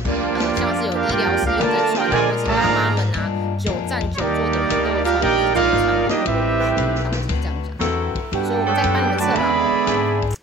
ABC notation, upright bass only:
X:1
M:4/4
L:1/8
Q:"Swing" 1/4=116
K:Gm
V:1 name="Upright bass" clef=bass
D,,2 F,,2 (3G,, F,, D,, D,2 | B,,2 _A,,2 G,,2 F,,2 | E,,2 D,,2 B,,,2 G,,, z | A,,,2 =B,,,2 D,,2 =E,, z |
G,,2 ^F,,2 =E,, z ^G,,2 |]